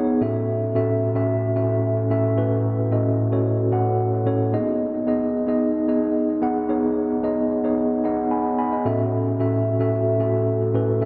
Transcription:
0.00 0.23 B3 medium
0.00 0.23 D#4 medium
0.00 0.23 G#4 medium
0.00 0.23 B4 medium
0.00 0.23 C#5 loud
0.00 0.23 D#5 medium
0.21 0.60 A2 medium
0.21 0.60 C#4 medium
0.21 0.61 F#4 medium
0.21 0.61 A4 medium
0.21 0.61 E5 medium
0.75 1.05 A2 medium
0.75 1.05 C#4 medium
0.75 1.05 F#4 medium
0.75 1.05 A4 medium
0.75 1.05 E5 medium
1.15 1.45 A2 medium
1.15 1.45 C#4 medium
1.15 1.45 F#4 medium
1.15 1.45 A4 medium
1.15 1.45 E5 medium
1.55 1.95 A2 medium
1.55 1.95 C#4 medium
1.55 1.95 F#4 medium
1.55 1.95 A4 medium
1.55 1.96 E5 medium
2.10 2.30 A2 medium
2.10 2.30 C#4 medium
2.10 2.30 F#4 medium
2.10 2.30 A4 medium
2.10 2.30 E5 medium
2.37 2.76 A2 medium
2.37 2.77 C#4 medium
2.37 2.77 F#4 medium
2.37 2.77 A4 medium
2.37 2.77 B4 medium
2.91 3.21 A2 medium
2.91 3.21 C#4 medium
2.91 3.21 F#4 medium
2.91 3.21 A4 medium
2.91 3.21 D#5 medium
3.32 3.61 A2 medium
3.32 3.61 C#4 medium
3.32 3.61 F#4 medium
3.32 3.62 A4 medium
3.32 3.62 C#5 medium
3.72 4.11 A2 medium
3.72 4.11 C#4 medium
3.72 4.11 F#4 medium
3.72 4.12 A4 medium
3.72 4.12 F#5 medium
4.26 4.46 A2 medium
4.26 4.46 C#4 medium
4.26 4.46 F#4 medium
4.26 4.46 A4 medium
4.26 4.46 C#5 loud
4.53 4.60 A#3 medium
4.53 4.93 D#4 medium
4.53 4.93 G#4 medium
4.53 4.93 D#5 loud
4.59 4.96 B3 medium
5.07 5.37 B3 medium
5.07 5.37 D#4 medium
5.07 5.37 G#4 medium
5.07 5.37 D#5 medium
5.47 5.77 B3 medium
5.47 5.77 D#4 medium
5.47 5.78 G#4 medium
5.47 5.78 D#5 medium
5.88 6.27 B3 medium
5.88 6.28 D#4 medium
5.88 6.28 G#4 medium
5.88 6.28 D#5 medium
6.42 6.62 B3 medium
6.42 6.62 D#4 medium
6.42 6.62 G#4 medium
6.42 6.62 F#5 loud
6.69 7.08 B3 medium
6.69 7.09 D#4 medium
6.69 7.09 G#4 medium
6.69 7.09 C#5 medium
7.23 7.53 B3 medium
7.23 7.53 D#4 medium
7.23 7.53 G#4 medium
7.23 7.53 D#5 medium
7.64 7.93 B3 medium
7.64 7.94 D#4 medium
7.64 7.94 G#4 medium
7.64 7.94 C#5 medium
8.04 8.44 B3 medium
8.04 8.44 D#4 medium
8.04 8.44 G#4 medium
8.04 8.32 D#5 medium
8.04 8.30 F#5 medium
8.31 8.57 G#5 medium
8.31 8.57 B5 medium
8.59 8.72 G#5 medium
8.59 8.84 B5 medium
8.72 8.98 D#5 medium
8.85 9.25 A2 medium
8.85 9.25 C#4 medium
8.85 9.25 F#4 medium
8.85 9.25 A4 medium
8.85 9.25 E5 medium
9.39 9.69 A2 medium
9.39 9.69 C#4 medium
9.39 9.69 F#4 medium
9.39 9.70 A4 medium
9.39 9.70 E5 medium
9.80 10.09 A2 medium
9.80 10.10 C#4 medium
9.80 10.10 F#4 medium
9.80 10.10 A4 medium
9.80 10.10 E5 medium
10.20 10.60 A2 medium
10.20 10.60 C#4 medium
10.20 10.60 F#4 medium
10.20 10.60 A4 medium
10.20 10.60 E5 medium
10.74 10.94 A2 medium
10.74 10.94 C#4 medium
10.74 10.94 F#4 medium
10.74 10.95 A4 medium
10.74 10.95 B4 medium
11.01 11.06 A2 medium
11.01 11.06 C#4 medium
11.01 11.06 F#4 medium
11.01 11.06 A4 medium
11.01 11.06 E5 medium

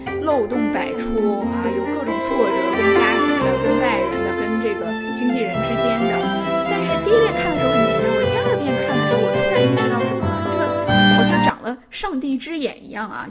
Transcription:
0.00 0.10 C2 soft
0.00 0.10 C4 soft
0.06 0.29 F2 soft
0.06 0.14 G4 medium
0.30 0.93 C4 soft
0.30 0.38 F4 soft
0.30 0.93 F4 soft
0.30 0.93 A4 soft
0.52 0.76 D4 medium
0.52 0.69 A4 soft
0.74 0.97 C4 medium
0.74 1.43 A4 medium
0.96 1.18 A#3 medium
0.96 1.37 C4 soft
0.96 1.38 F4 soft
0.96 1.38 A4 soft
1.18 1.27 A3 medium
1.18 1.35 A4 medium
1.41 1.63 F2 medium
1.41 1.65 A#3 medium
1.41 2.09 A#4 medium
1.63 1.85 C4 medium
1.63 2.25 C4 soft
1.63 2.25 G4 soft
1.63 2.26 A#4 soft
1.85 1.93 D4 medium
1.85 2.01 A#4 soft
2.07 2.75 E4 loud
2.07 2.73 C5 medium
2.30 2.69 C4 soft
2.30 2.69 G4 soft
2.30 2.70 A#4 soft
2.50 2.67 A#4 medium
2.73 2.95 F2 medium
2.73 2.97 G4 loud
2.73 3.42 A4 medium
2.73 3.42 D5 medium
2.95 3.37 C4 soft
2.95 3.19 F4 medium
2.95 3.37 F4 soft
2.95 3.37 A4 soft
3.18 3.42 D4 loud
3.40 3.64 C2 medium
3.40 3.64 C4 medium
3.40 4.11 A#4 medium
3.40 4.12 C5 medium
3.64 4.08 C4 soft
3.64 3.87 D4 medium
3.64 4.08 E4 soft
3.64 4.09 A#4 soft
3.88 4.13 E4 medium
4.12 4.36 F2 soft
4.12 4.82 F4 medium
4.12 4.77 A4 soft
4.12 5.17 A4 soft
4.37 5.03 C4 soft
4.37 5.03 F4 soft
4.37 5.04 A4 soft
4.83 5.32 A3 soft
4.83 5.31 A5 medium
5.08 5.50 C4 soft
5.08 5.50 F4 soft
5.08 5.50 A4 soft
5.29 5.54 F3 medium
5.29 5.55 F5 medium
5.53 5.76 C2 soft
5.53 5.74 E3 medium
5.53 6.23 G4 medium
5.53 5.75 E5 medium
5.75 5.83 E3 medium
5.75 5.97 C4 soft
5.75 5.97 E4 soft
5.75 5.97 G4 soft
5.75 5.97 E5 medium
5.98 6.23 F3 medium
5.98 6.20 C4 soft
5.98 6.20 E4 soft
5.98 6.20 G4 soft
5.98 6.22 F5 medium
6.21 6.44 G3 medium
6.21 6.42 C4 soft
6.21 7.56 E4 medium
6.21 6.42 E4 soft
6.21 6.43 G4 soft
6.21 6.43 G5 medium
6.43 6.65 E3 medium
6.43 6.65 C4 soft
6.43 6.65 E4 soft
6.43 6.65 G4 soft
6.43 6.65 E5 medium
6.65 6.90 F3 medium
6.65 6.87 C4 soft
6.65 6.87 E4 soft
6.65 6.87 G4 soft
6.65 6.73 F5 medium
6.88 7.11 D2 soft
6.88 7.10 E3 medium
6.88 6.96 E5 medium
7.10 7.35 D3 medium
7.10 7.32 B3 soft
7.10 7.32 F4 soft
7.10 7.32 B4 soft
7.10 7.32 D5 medium
7.33 7.54 F3 medium
7.33 7.54 B3 soft
7.33 7.54 F4 soft
7.33 7.54 B4 soft
7.33 7.55 F5 medium
7.55 7.78 C2 medium
7.55 8.02 E3 medium
7.55 8.25 A4 medium
7.55 8.00 E5 medium
7.78 7.99 G3 soft
7.78 7.99 G4 soft
7.78 7.99 C5 soft
8.00 8.22 C3 medium
8.00 8.21 G3 soft
8.00 8.21 G4 soft
8.00 8.24 C5 medium
8.00 8.21 C5 soft
8.22 8.45 G2 soft
8.22 8.31 B2 medium
8.22 8.90 G4 medium
8.22 8.44 B4 medium
8.45 8.53 B2 medium
8.45 8.65 G3 soft
8.45 8.66 G4 soft
8.45 8.53 B4 medium
8.45 8.66 D5 soft
8.67 8.88 C3 medium
8.67 8.88 G3 soft
8.67 8.88 G4 soft
8.67 8.90 C5 medium
8.67 8.88 D5 soft
8.89 9.11 D3 medium
8.89 9.11 G3 soft
8.89 9.56 G4 medium
8.89 9.11 G4 soft
8.89 9.12 D5 medium
8.89 9.11 D5 medium
9.11 9.20 B2 medium
9.11 9.32 G3 soft
9.11 9.33 G4 soft
9.11 9.35 B4 medium
9.11 9.33 D5 soft
9.34 9.42 C3 medium
9.34 9.54 G3 soft
9.34 9.55 G4 soft
9.34 9.55 C5 loud
9.34 9.55 D5 soft
9.55 9.78 A2 medium
9.55 9.79 B2 medium
9.55 10.21 F#4 medium
9.55 9.63 B4 loud
9.77 10.00 A2 medium
9.77 9.99 C4 soft
9.77 9.99 F#4 soft
9.77 9.85 A4 medium
9.77 9.99 C5 soft
9.99 10.08 C3 medium
9.99 10.21 C4 soft
9.99 10.21 F#4 medium
9.99 10.07 C5 medium
9.99 10.21 C5 medium
10.23 10.44 G2 medium
10.23 10.87 E4 medium
10.44 10.64 B3 medium
10.44 10.64 G4 medium
10.44 10.65 D5 medium
10.66 10.86 B3 soft
10.66 10.86 G4 soft
10.66 10.86 D5 medium
10.87 11.09 A#1 medium
10.87 11.29 G3 loud
10.87 11.49 D4 medium
10.87 11.29 G5 loud
11.10 11.30 G3 medium
11.10 11.30 G4 medium
11.10 11.30 D5 medium
11.31 11.49 G3 medium
11.31 11.49 A#3 loud
11.31 11.49 G4 medium
11.31 11.49 D5 medium
11.31 11.49 A#5 loud

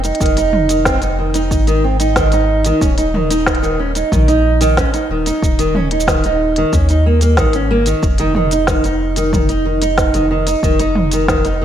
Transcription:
0.00 0.12 F1 medium
0.00 closed hi-hat soft
0.04 0.19 D#4 medium
0.04 shaker medium
0.15 closed hi-hat soft
0.20 1.52 F1 medium
0.20 0.36 D#3 medium
0.20 kick loud
0.20 shaker medium
0.26 closed hi-hat soft
0.37 0.68 D#4 medium
0.37 closed hi-hat soft
0.37 shaker soft
0.53 mid tom medium
0.69 0.84 D#3 medium
0.69 closed hi-hat medium
0.69 shaker medium
0.85 1.01 C4 medium
0.85 kick medium
0.85 snare loud
0.85 shaker medium
1.02 1.17 D#4 medium
1.02 closed hi-hat soft
1.02 shaker soft
1.18 1.33 D#3 medium
1.34 1.66 D#4 medium
1.34 closed hi-hat soft
1.34 shaker medium
1.51 2.73 G#1 medium
1.51 kick loud
1.51 shaker medium
1.67 1.82 D#3 medium
1.67 closed hi-hat soft
1.67 shaker soft
1.84 1.99 C4 medium
2.00 2.15 D#4 medium
2.00 closed hi-hat soft
2.00 shaker medium
2.16 2.31 D#3 medium
2.16 kick loud
2.16 snare medium
2.16 shaker soft
2.32 2.64 D#4 medium
2.32 closed hi-hat soft
2.32 shaker soft
2.65 2.80 D#3 loud
2.65 closed hi-hat medium
2.65 shaker medium
2.81 4.03 D#1 medium
2.81 2.96 C#4 medium
2.81 kick loud
2.81 shaker medium
2.98 3.13 D#4 medium
2.98 closed hi-hat soft
2.98 shaker soft
3.14 3.29 D#3 medium
3.14 mid tom medium
3.31 3.62 D#4 medium
3.31 closed hi-hat soft
3.31 shaker medium
3.46 kick loud
3.46 snare loud
3.46 shaker medium
3.55 closed hi-hat soft
3.62 3.77 D#3 medium
3.62 shaker soft
3.79 3.94 C#4 medium
3.95 4.10 D#4 medium
3.95 closed hi-hat soft
3.95 shaker medium
4.12 4.85 A#1 loud
4.12 4.27 D#3 medium
4.12 kick loud
4.12 mid tom medium
4.12 shaker medium
4.28 4.59 D#4 medium
4.28 closed hi-hat soft
4.28 shaker soft
4.61 4.76 D#3 medium
4.61 closed hi-hat soft
4.61 shaker medium
4.77 4.92 C#4 medium
4.77 kick loud
4.77 snare medium
4.77 shaker medium
4.94 5.08 D#4 medium
4.94 closed hi-hat soft
4.94 shaker soft
5.09 5.31 D#1 medium
5.09 5.25 D#3 medium
5.26 5.57 D#4 medium
5.26 closed hi-hat soft
5.26 shaker medium
5.42 6.64 D#1 medium
5.42 kick loud
5.42 shaker medium
5.59 5.74 D#3 medium
5.59 closed hi-hat soft
5.59 shaker soft
5.75 5.90 C#4 medium
5.75 mid tom medium
5.91 6.06 D#4 medium
5.91 closed hi-hat medium
6.00 shaker medium
6.08 6.23 D#3 medium
6.08 kick loud
6.08 snare medium
6.08 shaker medium
6.24 6.56 D#4 medium
6.24 closed hi-hat soft
6.24 shaker soft
6.56 6.72 D#3 medium
6.56 closed hi-hat soft
6.73 7.39 D#2 medium
6.73 6.88 C#4 medium
6.73 kick loud
6.73 shaker medium
6.89 7.04 D#4 medium
6.89 closed hi-hat soft
6.89 shaker soft
7.06 7.21 A#3 medium
7.21 7.37 A#3 medium
7.21 closed hi-hat soft
7.21 shaker medium
7.37 7.94 G#1 medium
7.37 7.53 D#3 medium
7.37 kick loud
7.37 snare medium
7.37 shaker medium
7.53 7.69 C#4 medium
7.53 closed hi-hat soft
7.53 shaker soft
7.71 7.85 A#3 medium
7.86 8.02 D#3 medium
7.86 closed hi-hat soft
7.86 shaker medium
8.03 10.55 F1 medium
8.03 kick loud
8.03 shaker medium
8.18 8.34 D#3 loud
8.18 closed hi-hat soft
8.18 shaker soft
8.35 8.51 D#3 medium
8.35 mid tom medium
8.51 8.67 D#4 medium
8.51 closed hi-hat soft
8.51 shaker medium
8.67 8.83 D#3 medium
8.67 kick loud
8.67 snare medium
8.67 shaker medium
8.84 9.16 D#4 medium
8.84 closed hi-hat soft
8.84 shaker soft
9.16 9.32 D#3 medium
9.16 closed hi-hat soft
9.16 shaker medium
9.33 9.48 D#3 medium
9.33 kick loud
9.33 mid tom medium
9.33 shaker medium
9.49 9.64 D#4 medium
9.49 closed hi-hat soft
9.49 shaker soft
9.65 9.81 D#3 medium
9.82 10.13 D#4 medium
9.82 closed hi-hat soft
9.82 shaker medium
9.98 kick loud
9.98 snare medium
9.98 shaker soft
10.14 10.30 D#3 medium
10.14 closed hi-hat soft
10.14 shaker soft
10.31 10.46 D#3 medium
10.47 10.62 D#4 medium
10.47 closed hi-hat soft
10.47 shaker medium
10.63 11.64 F1 medium
10.63 10.79 D#3 medium
10.63 kick loud
10.63 shaker medium
10.79 11.11 D#4 medium
10.79 closed hi-hat soft
10.79 shaker soft
10.95 mid tom medium
11.11 11.28 D#3 loud
11.11 closed hi-hat medium
11.11 shaker medium
11.28 11.44 D#3 medium
11.28 kick loud
11.28 snare medium
11.28 shaker medium
11.45 11.60 D#4 medium
11.45 closed hi-hat soft
11.45 shaker soft
11.61 11.64 D#3 medium

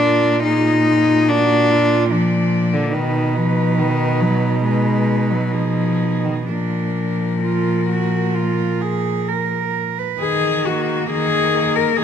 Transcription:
0.00 2.96 A#2 medium
0.00 0.43 D4 medium
0.00 1.28 F4 medium
0.00 0.44 A#4 medium
0.44 1.30 D#4 loud
0.44 0.86 G#4 medium
0.87 1.31 G#4 medium
1.28 2.10 D4 loud
1.28 1.72 F#4 medium
1.28 2.10 A#4 medium
1.71 2.14 F4 medium
2.11 2.75 F3 medium
2.11 2.94 D4 medium
2.11 2.93 D5 medium
2.74 2.95 D3 medium
2.94 6.50 B2 medium
2.94 3.37 D#3 medium
2.94 5.49 D#4 medium
2.94 4.62 B4 medium
3.36 3.80 F3 medium
3.78 4.22 D#3 medium
4.20 4.63 F#3 medium
4.64 5.32 G#3 medium
4.64 5.54 B4 medium
5.30 5.54 F#3 medium
5.52 6.26 F3 medium
5.52 6.46 D#4 medium
5.52 6.48 G#4 medium
6.25 6.46 D#3 medium
6.47 10.00 A#2 medium
6.47 9.70 F3 medium
6.47 7.32 D4 medium
6.47 9.99 A#4 medium
7.42 7.86 F4 medium
7.89 8.36 F#4 medium
8.35 8.83 F4 medium
8.81 9.29 G#4 medium
9.28 10.00 A#4 medium
9.98 10.21 B4 medium
10.20 11.00 D#3 medium
10.20 10.67 G#4 loud
10.65 11.52 A#3 medium
10.65 11.53 A#3 medium
10.65 11.10 F#4 medium
11.10 11.87 D#3 medium
11.10 11.77 G#4 loud
11.54 12.03 A#3 medium
11.76 11.98 A#4 medium
11.97 12.03 D#3 medium
11.97 12.03 G#4 loud

